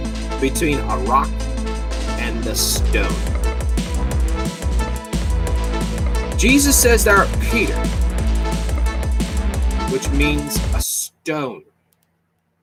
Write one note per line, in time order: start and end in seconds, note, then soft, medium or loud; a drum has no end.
0.00 2.74 A1 medium
0.00 2.72 A3 medium
0.00 2.72 E4 medium
0.00 2.73 C5 medium
0.05 0.21 A3 loud
0.05 closed hi-hat medium
0.05 riser medium
0.14 snare medium
0.21 closed hi-hat medium
0.30 0.37 A3 medium
0.30 0.37 E4 medium
0.30 0.37 A4 medium
0.30 snare soft
0.38 0.46 C4 medium
0.38 closed hi-hat medium
0.47 closed hi-hat soft
0.55 0.72 A3 loud
0.55 closed hi-hat medium
0.64 closed hi-hat soft
0.72 0.79 A3 medium
0.72 0.79 E4 medium
0.72 0.79 A4 loud
0.72 closed hi-hat medium
0.89 0.96 C4 medium
0.89 closed hi-hat medium
0.98 closed hi-hat soft
1.06 1.22 A3 loud
1.06 closed hi-hat medium
1.24 closed hi-hat medium
1.40 1.47 C4 medium
1.40 closed hi-hat medium
1.49 closed hi-hat soft
1.57 1.73 A3 loud
1.57 closed hi-hat medium
1.66 1.73 A3 medium
1.66 1.73 E4 medium
1.66 1.73 A4 medium
1.66 snare soft
1.75 closed hi-hat medium
1.91 1.98 C4 medium
1.91 snare loud
1.91 closed hi-hat medium
1.99 snare loud
1.99 closed hi-hat medium
2.08 2.15 A3 medium
2.08 2.24 A3 loud
2.08 2.15 E4 medium
2.08 2.15 A4 loud
2.08 snare loud
2.08 closed hi-hat medium
2.16 snare loud
2.16 closed hi-hat medium
2.25 closed hi-hat medium
2.42 2.54 B3 medium
2.42 closed hi-hat medium
2.59 2.71 A3 loud
2.59 closed hi-hat medium
2.76 3.25 A1 medium
2.76 10.83 A3 medium
2.76 10.83 E4 medium
2.76 8.16 B4 medium
2.76 kick loud
2.76 closed hi-hat loud
2.76 closed hi-hat medium
2.84 snare medium
2.84 closed hi-hat soft
2.93 closed hi-hat medium
3.01 3.08 A3 medium
3.01 3.08 E4 medium
3.01 3.08 A4 loud
3.01 snare soft
3.09 snare loud
3.09 closed hi-hat medium
3.19 closed hi-hat soft
3.27 3.59 B1 loud
3.27 kick loud
3.27 closed hi-hat medium
3.35 cross-stick medium
3.35 closed hi-hat soft
3.43 3.51 A3 medium
3.43 3.51 E4 medium
3.43 3.51 A4 loud
3.43 closed hi-hat medium
3.52 cross-stick soft
3.61 kick loud
3.61 closed hi-hat medium
3.69 closed hi-hat soft
3.77 snare loud
3.77 closed hi-hat loud
3.86 kick medium
3.86 cross-stick soft
3.94 4.44 C2 medium
3.94 closed hi-hat medium
4.11 kick loud
4.11 closed hi-hat medium
4.20 closed hi-hat soft
4.28 closed hi-hat medium
4.37 4.44 A3 medium
4.37 4.44 E4 medium
4.37 4.44 A4 loud
4.37 snare soft
4.45 snare loud
4.45 closed hi-hat medium
4.45 closed hi-hat loud
4.62 4.95 B1 loud
4.62 kick loud
4.62 closed hi-hat medium
4.71 snare soft
4.71 closed hi-hat soft
4.79 4.86 A3 loud
4.79 4.86 E4 medium
4.79 4.86 A4 loud
4.79 closed hi-hat medium
4.79 open hi-hat medium
4.88 cross-stick soft
4.96 closed hi-hat medium
5.05 closed hi-hat soft
5.13 5.29 A1 loud
5.13 snare loud
5.13 closed hi-hat medium
5.13 closed hi-hat loud
5.22 kick loud
5.22 cross-stick soft
5.30 5.46 E2 loud
5.30 closed hi-hat medium
5.47 5.97 A1 loud
5.47 kick loud
5.47 closed hi-hat medium
5.56 snare medium
5.56 closed hi-hat soft
5.64 closed hi-hat medium
5.72 5.79 A3 medium
5.72 5.79 E4 medium
5.72 5.79 A4 loud
5.72 snare soft
5.81 snare loud
5.81 closed hi-hat medium
5.89 closed hi-hat soft
5.98 6.30 B1 loud
5.98 kick loud
5.98 closed hi-hat medium
6.06 cross-stick medium
6.06 closed hi-hat soft
6.15 6.22 A3 loud
6.15 6.22 E4 medium
6.15 6.22 A4 loud
6.15 closed hi-hat medium
6.23 cross-stick soft
6.32 kick loud
6.32 closed hi-hat medium
6.40 closed hi-hat soft
6.49 snare loud
6.49 closed hi-hat medium
6.57 kick medium
6.57 cross-stick soft
6.66 7.15 C2 loud
6.66 closed hi-hat medium
6.83 kick loud
6.83 closed hi-hat medium
6.91 closed hi-hat soft
6.99 closed hi-hat medium
7.08 7.15 A3 medium
7.08 7.15 E4 medium
7.08 7.15 A4 medium
7.08 snare soft
7.16 8.00 A1 loud
7.16 snare loud
7.16 closed hi-hat medium
7.34 kick loud
7.34 closed hi-hat medium
7.42 snare soft
7.42 closed hi-hat soft
7.50 7.57 A3 medium
7.50 7.57 E4 medium
7.50 7.57 A4 loud
7.50 snare loud
7.50 closed hi-hat medium
7.55 snare medium
7.55 closed hi-hat medium
7.58 cross-stick soft
7.58 snare medium
7.58 closed hi-hat medium
7.63 snare medium
7.63 closed hi-hat medium
7.68 closed hi-hat medium
7.76 7.83 A3 medium
7.76 7.83 E4 medium
7.76 7.83 A4 medium
7.76 closed hi-hat soft
7.84 snare loud
7.84 closed hi-hat medium
7.84 closed hi-hat loud
7.93 kick loud
7.93 cross-stick soft
8.01 8.17 B1 loud
8.01 closed hi-hat medium
8.10 closed hi-hat soft
8.18 8.68 A1 loud
8.18 10.83 A4 medium
8.18 kick loud
8.18 closed hi-hat medium
8.26 snare medium
8.26 closed hi-hat soft
8.35 closed hi-hat medium
8.44 8.51 A3 medium
8.44 8.51 E4 medium
8.44 8.51 A4 medium
8.44 snare medium
8.51 snare loud
8.51 closed hi-hat medium
8.60 closed hi-hat soft
8.69 9.02 B1 loud
8.69 kick loud
8.69 closed hi-hat medium
8.78 cross-stick medium
8.78 closed hi-hat soft
8.86 8.93 A3 loud
8.86 8.93 E4 medium
8.86 8.93 A4 loud
8.86 closed hi-hat loud
8.86 closed hi-hat medium
8.95 cross-stick soft
9.03 kick loud
9.03 closed hi-hat medium
9.12 closed hi-hat soft
9.20 snare loud
9.20 closed hi-hat medium
9.28 kick medium
9.28 cross-stick soft
9.37 9.86 C2 loud
9.37 closed hi-hat medium
9.54 kick loud
9.54 closed hi-hat medium
9.62 closed hi-hat soft
9.70 closed hi-hat medium
9.79 9.86 A3 medium
9.79 9.86 E4 medium
9.79 9.86 A4 loud
9.79 snare soft
9.87 snare loud
9.87 closed hi-hat medium
10.05 10.37 B1 loud
10.05 kick loud
10.05 closed hi-hat medium
10.13 snare soft
10.13 closed hi-hat soft
10.22 10.29 A3 loud
10.22 10.29 E4 medium
10.22 10.29 A4 loud
10.22 closed hi-hat medium
10.22 open hi-hat medium
10.30 cross-stick soft
10.38 closed hi-hat medium
10.47 closed hi-hat soft
10.56 10.71 A1 medium
10.56 snare loud
10.56 closed hi-hat medium
10.64 kick loud
10.64 cross-stick soft
10.72 10.83 E2 loud
10.72 closed hi-hat medium